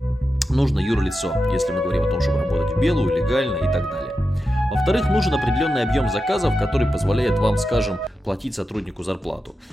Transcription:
Already playing: B1
0.21 C2
0.50 C#2
0.78 G#5
0.94 B1 F#5
1.07 E5
1.35 G#1 B4
1.63 C#5
1.91 G#1 B4
2.19 C#2 C#5
2.35 C#5
2.48 G1 B4
2.70 C#5
2.76 G#1 B4
3.20 G#1 C#5
3.61 F#1 D#5
3.89 C#5
4.18 F#1
4.46 B1 G#5
4.74 C2 F#5
4.91 D#5
5.03 C#2 F#5
5.31 G#5
5.47 B1 F#5
5.87 G#1 E5
6.03 G#5
6.16 F#5
6.32 E5
6.44 G#1 F#5
6.60 E5
6.72 C#2 E5
7.00 G1
7.17 B4
7.29 G#1
7.57 D#5
7.73 G#1

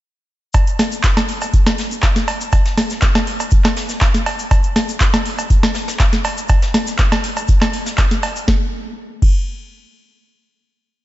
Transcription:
0.54 kick, closed hi-hat, cowbell, shaker
0.67 closed hi-hat, shaker
0.79 snare, closed hi-hat, open hi-hat, cowbell
0.92 closed hi-hat, shaker
1.04 kick, snare, clap, closed hi-hat, shaker
1.17 snare, closed hi-hat, cowbell, shaker
1.28 closed hi-hat, open hi-hat
1.42 closed hi-hat, cowbell, shaker
1.54 kick, closed hi-hat, shaker
1.66 snare, closed hi-hat, cowbell, shaker
1.78 snare, closed hi-hat, open hi-hat
1.91 closed hi-hat, shaker
2.03 kick, snare, clap, closed hi-hat, cowbell, shaker
2.16 snare, closed hi-hat, shaker
2.28 closed hi-hat, open hi-hat, cowbell
2.41 closed hi-hat, shaker
2.53 kick, closed hi-hat, cowbell, shaker
2.65 snare, closed hi-hat, shaker
2.78 snare, closed hi-hat, open hi-hat, cowbell
2.90 snare, closed hi-hat, shaker
3.02 kick, snare, clap, closed hi-hat, shaker
3.15 snare, closed hi-hat, cowbell, shaker
3.27 closed hi-hat, open hi-hat
3.40 closed hi-hat, cowbell, shaker
3.51 kick, closed hi-hat, shaker
3.64 snare, clap, closed hi-hat, cowbell, shaker
3.77 snare, closed hi-hat, open hi-hat
3.89 snare, closed hi-hat, shaker
4.01 kick, snare, clap, closed hi-hat, cowbell, shaker
4.14 snare, closed hi-hat, shaker
4.26 closed hi-hat, open hi-hat, cowbell
4.39 open hi-hat, shaker
4.51 kick, closed hi-hat, cowbell, shaker
4.63 closed hi-hat, shaker
4.76 snare, closed hi-hat, open hi-hat, cowbell
4.89 closed hi-hat, shaker
5.00 kick, snare, clap, closed hi-hat, shaker
5.14 snare, closed hi-hat, cowbell, shaker
5.25 closed hi-hat, open hi-hat
5.39 closed hi-hat, cowbell, shaker
5.50 kick, closed hi-hat, shaker
5.63 snare, closed hi-hat, cowbell, shaker
5.74 snare, closed hi-hat, open hi-hat
5.88 snare, closed hi-hat, shaker
5.99 kick, snare, clap, closed hi-hat, cowbell, shaker
6.13 snare, closed hi-hat, shaker
6.24 closed hi-hat, open hi-hat, cowbell
6.37 closed hi-hat, shaker
6.49 kick, closed hi-hat, cowbell, shaker
6.62 snare, closed hi-hat, shaker
6.74 snare, closed hi-hat, open hi-hat, cowbell
6.87 snare, closed hi-hat, shaker
6.98 kick, snare, clap, closed hi-hat, shaker
7.12 snare, closed hi-hat, cowbell, shaker
7.24 closed hi-hat, open hi-hat
7.37 closed hi-hat, cowbell, shaker
7.48 kick, closed hi-hat, shaker
7.61 snare, clap, closed hi-hat, cowbell, shaker
7.73 closed hi-hat, open hi-hat
7.86 snare, closed hi-hat, shaker
7.98 kick, snare, clap, closed hi-hat, open hi-hat, cowbell, shaker
8.11 snare, closed hi-hat, shaker
8.22 closed hi-hat, open hi-hat, cowbell
8.36 open hi-hat, shaker
8.48 kick, snare
9.22 kick, crash

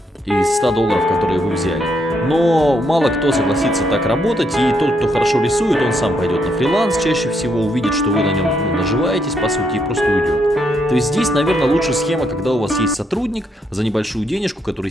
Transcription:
0.30 G#4
0.89 E2 A4
1.51 E3
1.81 B4
2.12 A3
3.01 D4
3.31 C#3 E3 C#4 E4
3.61 E4
3.93 E3
4.54 G#4
5.15 G#4
5.73 C#3 E3 A3 A4
6.33 E3
6.65 B4
6.95 A3
7.84 D4
8.13 D3 E4
8.45 E4
8.74 D4
9.37 F#4
9.97 G#4
10.56 D3 A4
11.18 D4
11.47 B4
11.79 E4
12.70 D4

